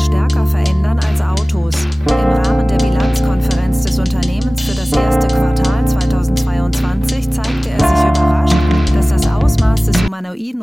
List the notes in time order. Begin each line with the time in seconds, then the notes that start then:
Already playing: D2 D3 A3 F4
0.30 closed hi-hat
0.66 closed hi-hat
1.02 snare, closed hi-hat
1.37 closed hi-hat
1.72 snare, closed hi-hat
1.92 closed hi-hat
2.06 A#1 D3 A#3, closed hi-hat
2.11 C4
2.44 closed hi-hat
2.79 closed hi-hat
3.00 snare
3.16 closed hi-hat
3.51 closed hi-hat
3.87 closed hi-hat
4.06 closed hi-hat
4.23 closed hi-hat
4.42 closed hi-hat
4.58 open hi-hat
4.92 A#1 D3 A#3, closed hi-hat
4.97 C4
5.29 closed hi-hat
5.65 closed hi-hat
6.01 closed hi-hat
6.37 closed hi-hat
6.73 snare, closed hi-hat
7.09 closed hi-hat
7.44 snare, closed hi-hat
7.63 closed hi-hat
7.79 D2 D3 A3, kick, closed hi-hat
7.84 F4
8.15 closed hi-hat
8.50 snare, closed hi-hat
8.71 snare
8.87 C2, closed hi-hat
9.22 A1, closed hi-hat
9.41 kick
9.58 kick, closed hi-hat
9.77 closed hi-hat
9.94 snare, closed hi-hat